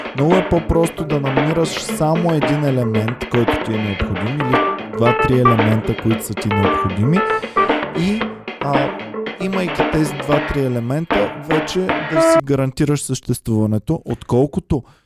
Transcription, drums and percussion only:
0.05 closed hi-hat, muted conga
0.18 kick
0.30 snare, closed hi-hat, high conga
0.57 closed hi-hat, muted conga
0.83 closed hi-hat, muted conga, low conga
1.10 closed hi-hat, muted conga
1.25 snare
1.36 snare, closed hi-hat, high conga
1.50 kick
1.63 open hi-hat, high conga
1.77 kick
1.89 closed hi-hat
2.15 closed hi-hat, muted conga
2.29 kick
2.42 snare, closed hi-hat, high conga
2.67 closed hi-hat
2.95 closed hi-hat, muted conga, low conga
3.08 kick
3.21 closed hi-hat, muted conga
3.34 kick, snare
3.47 snare, closed hi-hat, high conga
3.61 kick
3.73 open hi-hat, high conga
3.99 kick, closed hi-hat
4.15 snare
4.26 closed hi-hat, muted conga
4.40 kick
4.52 snare, closed hi-hat, high conga
4.79 closed hi-hat, muted conga
5.05 closed hi-hat, muted conga, low conga
5.32 closed hi-hat, muted conga
5.47 snare
5.58 snare, closed hi-hat, high conga
5.72 kick
5.84 open hi-hat, high conga
5.98 kick
6.11 closed hi-hat
6.37 closed hi-hat, muted conga
6.51 kick
6.63 snare, closed hi-hat, high conga
6.90 closed hi-hat, muted conga
7.16 closed hi-hat, muted conga, low conga
7.30 kick
7.43 closed hi-hat, muted conga
7.57 snare
7.68 snare, closed hi-hat, high conga
7.83 kick
7.95 open hi-hat, high conga
8.21 kick, closed hi-hat
8.48 closed hi-hat, muted conga
8.61 kick
8.73 snare, closed hi-hat, high conga
8.99 closed hi-hat, muted conga
9.26 closed hi-hat, muted conga, low conga
9.53 closed hi-hat, muted conga
9.67 snare
9.79 snare, closed hi-hat, high conga
9.93 kick
10.05 open hi-hat, high conga
10.20 kick
10.32 kick, snare, crash
11.11 kick, snare
11.51 kick, snare
11.89 kick, snare, crash

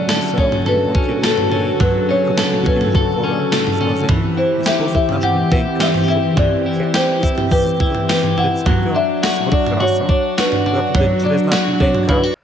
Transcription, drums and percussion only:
0.09 snare
0.38 kick
0.52 floor tom
0.66 floor tom
0.95 kick
1.24 snare
1.38 floor tom
1.52 floor tom
1.80 kick, floor tom
2.38 snare
2.66 kick
2.81 floor tom
2.95 kick, floor tom
3.52 snare
3.67 floor tom
3.81 floor tom
4.09 kick, floor tom
4.66 snare
4.95 kick
5.09 floor tom
5.23 floor tom
5.52 kick
5.80 snare
5.94 floor tom
6.08 floor tom
6.37 kick, floor tom
6.94 snare
7.23 kick
7.38 floor tom
7.51 kick, floor tom
7.80 kick
7.95 floor tom
8.09 snare
8.23 floor tom
8.38 floor tom
8.66 kick, floor tom
9.23 snare
9.52 kick
9.67 floor tom
9.81 floor tom
10.09 kick
10.38 snare
10.52 floor tom
10.66 floor tom
10.95 kick, floor tom
11.52 snare
11.80 kick
11.95 floor tom
12.09 kick, floor tom

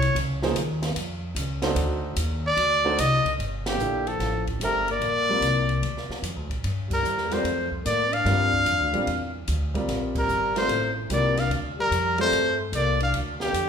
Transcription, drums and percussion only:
0.02 ride
0.16 ride
0.42 snare
0.56 hi-hat pedal, ride
0.82 snare, ride
0.96 ride
1.36 hi-hat pedal, ride
1.62 snare, ride
1.76 ride
2.16 hi-hat pedal, ride
2.57 ride
2.98 hi-hat pedal, ride
3.25 kick, ride
3.40 ride
3.66 snare, ride
3.79 hi-hat pedal
4.07 ride
4.20 snare, ride
4.47 kick, ride
4.61 hi-hat pedal, ride
4.88 ride
5.01 ride
5.42 hi-hat pedal, ride
5.69 ride
5.83 ride
5.97 snare
6.11 snare
6.24 hi-hat pedal, ride
6.50 kick, ride
6.64 ride
6.90 kick, crash
7.05 hi-hat pedal
7.18 snare
7.31 snare, ride
7.45 ride
7.71 kick
7.86 hi-hat pedal, ride
8.13 ride
8.26 snare, ride
8.53 kick
8.66 hi-hat pedal, ride
8.94 ride
9.07 ride
9.48 hi-hat pedal, ride
9.75 kick, ride
9.88 snare, ride
10.15 kick, crash
10.29 hi-hat pedal
10.56 snare, ride
10.69 ride
11.10 hi-hat pedal, ride
11.37 snare, ride
11.51 ride
11.92 hi-hat pedal, ride
12.18 ride
12.33 ride
12.73 hi-hat pedal, ride
13.00 ride
13.14 ride
13.40 snare
13.54 hi-hat pedal, ride

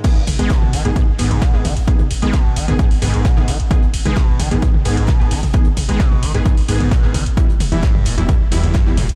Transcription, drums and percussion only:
0.04 kick, closed hi-hat, crash
0.16 closed hi-hat
0.27 closed hi-hat, open hi-hat, mid tom, ride
0.39 closed hi-hat
0.50 kick, snare, closed hi-hat
0.62 mid tom
0.73 closed hi-hat, open hi-hat, ride
0.85 closed hi-hat
0.96 kick, closed hi-hat, mid tom
1.18 closed hi-hat, open hi-hat, ride
1.31 closed hi-hat, mid tom
1.42 kick, snare, closed hi-hat
1.53 snare
1.64 snare, open hi-hat, mid tom, ride
1.77 closed hi-hat
1.88 kick, closed hi-hat
1.99 closed hi-hat, mid tom
2.11 closed hi-hat, open hi-hat, ride
2.22 closed hi-hat
2.33 kick, snare, closed hi-hat, mid tom
2.56 closed hi-hat, open hi-hat, ride
2.68 closed hi-hat, mid tom
2.79 kick, closed hi-hat
2.91 open hi-hat
3.02 closed hi-hat, open hi-hat, mid tom, ride
3.13 snare, closed hi-hat
3.25 kick, snare, closed hi-hat
3.36 snare, mid tom
3.47 snare, closed hi-hat, open hi-hat, ride
3.60 closed hi-hat
3.71 kick, closed hi-hat, mid tom
3.83 closed hi-hat
3.93 closed hi-hat, open hi-hat, ride
4.06 closed hi-hat, mid tom
4.16 kick, snare, closed hi-hat
4.39 closed hi-hat, open hi-hat, mid tom, ride
4.51 closed hi-hat
4.62 kick, closed hi-hat
4.74 mid tom
4.85 closed hi-hat, open hi-hat, ride
4.97 closed hi-hat
5.07 kick, snare, closed hi-hat, mid tom
5.20 snare
5.31 snare, open hi-hat, ride
5.43 closed hi-hat, mid tom
5.54 kick, closed hi-hat
5.65 closed hi-hat
5.77 closed hi-hat, open hi-hat, mid tom, ride
5.89 closed hi-hat
6.00 kick, snare, closed hi-hat
6.12 mid tom
6.23 closed hi-hat, open hi-hat, ride
6.35 closed hi-hat
6.46 kick, closed hi-hat, mid tom
6.57 open hi-hat
6.68 closed hi-hat, open hi-hat, ride
6.80 snare, closed hi-hat, mid tom
6.91 kick, snare, closed hi-hat
7.03 snare
7.14 snare, closed hi-hat, open hi-hat, mid tom, ride
7.26 closed hi-hat
7.37 kick, closed hi-hat
7.49 closed hi-hat
7.60 closed hi-hat, open hi-hat, mid tom, ride
7.72 closed hi-hat
7.83 kick, snare, closed hi-hat
7.95 mid tom
8.05 closed hi-hat, open hi-hat, ride
8.18 closed hi-hat
8.29 kick, closed hi-hat, mid tom
8.52 closed hi-hat, open hi-hat, ride
8.63 closed hi-hat, mid tom
8.74 kick, snare, closed hi-hat
8.87 snare
8.97 snare, open hi-hat, mid tom, ride
9.09 closed hi-hat

